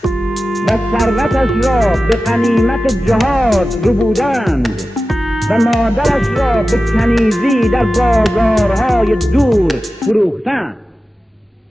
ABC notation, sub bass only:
X:1
M:4/4
L:1/8
Q:"Swing 16ths" 1/4=95
K:Fmix
V:1 name="Sub bass" clef=bass
F,,, z2 F,,, A,,,3 z | z E,,,2 E,,, z4 | F,,, z2 F,,, A,,,3 z | z B,,,2 B,,, z C,, z2 |]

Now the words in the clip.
و ثروتش را به قنیمت جهاد ربودند و مادرش را به کنیزی در بازارهای دور فروختند.